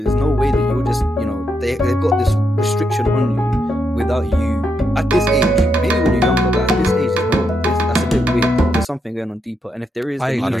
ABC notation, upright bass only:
X:1
M:4/4
L:1/8
Q:1/4=190
K:D#phr
V:1 name="Upright bass" clef=bass
G,,,3 A,,,3 D,,2- | D,,3 F,,3 G,,2- | G,,3 A,,,3 D,,2- | D,,3 D,,3 G,,,2- |
[K:B] G,,,3 D,,3 B,,,2- | B,,,3 F,,3 E,,2- | E,,3 B,,,3 D,,2 |]